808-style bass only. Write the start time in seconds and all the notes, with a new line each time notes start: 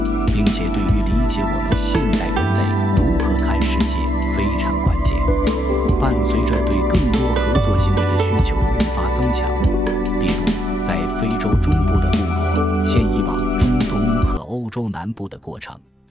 Already playing: G1
0.28 G1
0.89 G1
1.72 G1
2.37 G2
2.97 C2
4.86 C2
5.89 B1
6.94 B1
7.56 F#2
8.39 B1
9.22 C2
9.64 E1
11.53 E2
12.97 E1
13.61 E1
14.23 E1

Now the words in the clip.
并且对于理解我们现代人类如何看世界非常关键。伴随着对更多合作行为的需求愈发增强，比如在非洲中部的部落迁移往中东和欧洲南部的过程，